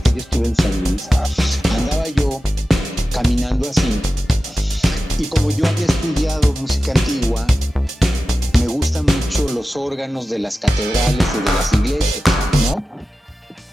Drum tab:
CC |----------------|----------------|----------------|----------------|
HH |xxxxxxxxxx-xxxxx|xxxxxxxxxx-xxxxx|xxxxxxxxxx-xxxxx|xxxxxxxxxx-xxxxx|
CP |----------------|----------------|----------------|----------------|
SD |----o-----o-o---|----o-------o---|----o-----o-o---|----o-------o---|
T1 |----------------|----------------|----------------|----------------|
BD |o---o---o---o---|o---o---o---o---|o---o---o---o---|o---o---o---o---|

CC |----------------|x---------------|
HH |xxxxxxxx--------|xxoxxxoxxxoxxxox|
CP |----------------|----x-x-----x---|
SD |----o-----------|----o-------o---|
T1 |----------------|---o----------o-|
BD |o---o-----------|o---o---o---o---|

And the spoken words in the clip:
que yo estuve en San Luis, andaba yo caminando así y como yo había estudiado música antigua, me gustan mucho los órganos de las catedrales y de las iglesias, ¿no?